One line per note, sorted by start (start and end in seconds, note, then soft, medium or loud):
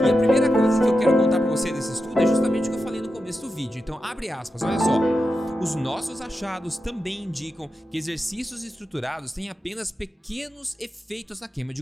0.03 4.77 A2 medium
0.03 0.26 B3 medium
0.03 0.26 E4 soft
0.03 0.29 B4 medium
0.29 0.52 C4 soft
0.29 0.52 C5 medium
0.54 0.78 A3 soft
0.54 0.80 A4 medium
0.81 1.04 B3 soft
0.81 1.07 B4 medium
1.04 2.13 A3 soft
1.04 2.13 C4 soft
1.04 2.13 E4 soft
1.04 2.16 C5 medium
2.15 3.37 A3 soft
2.15 3.37 C4 soft
2.15 4.06 E4 soft
2.15 4.06 B4 soft
2.15 4.06 C5 soft
2.15 4.06 E5 medium
4.61 8.32 A1 soft
4.69 8.40 E2 soft
4.77 8.48 A3 soft
4.77 8.51 A5 medium
4.85 8.56 C4 soft
4.93 8.64 E4 soft
5.02 8.72 B4 soft